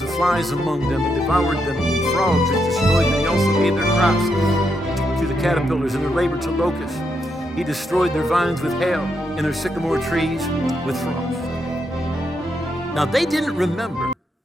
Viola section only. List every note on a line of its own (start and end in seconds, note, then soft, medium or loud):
0.08 0.26 F3 medium
0.08 0.26 F4 medium
0.58 0.76 F3 medium
0.58 0.76 F4 medium
1.07 1.25 G3 medium
1.07 1.25 E4 medium
1.55 1.74 A3 medium
1.55 1.74 D4 medium
2.04 2.24 A#3 medium
2.04 2.23 C4 medium
2.54 2.73 A3 medium
2.54 2.73 C4 medium
3.05 3.24 A3 medium
3.05 3.24 C4 medium
3.55 3.74 G3 medium
3.55 3.74 D4 medium
3.80 4.28 F3 medium
3.80 4.28 F4 medium
4.31 4.82 G3 medium
4.31 4.82 F4 medium
4.83 5.65 G3 medium
4.83 5.67 E4 medium
5.88 6.11 G4 medium
6.13 6.39 F4 medium
6.39 6.64 E4 medium
6.64 6.89 D4 medium
6.88 7.64 C4 soft
7.90 8.13 C5 medium
8.15 8.39 A#4 medium
8.40 8.48 G#4 medium
8.65 8.89 F4 medium
8.90 8.96 D#4 soft
8.96 9.03 D4 soft
9.02 9.63 D#4 medium
9.88 10.11 G4 medium
10.14 10.22 E4 medium
10.37 10.62 D4 medium
10.62 10.87 C4 medium
10.88 11.64 B3 medium
11.89 12.12 C4 medium
12.14 12.40 D4 medium
12.40 12.66 E4 medium
12.67 12.92 F4 medium
12.93 13.70 D4 medium
13.96 14.13 C4 soft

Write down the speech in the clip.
of flies among them and devoured them, and frogs which destroyed them. He also gave their crops to, to the caterpillars and their labor to locusts. He destroyed their vines with hail and their sycamore trees with frost. Now, they didn't remember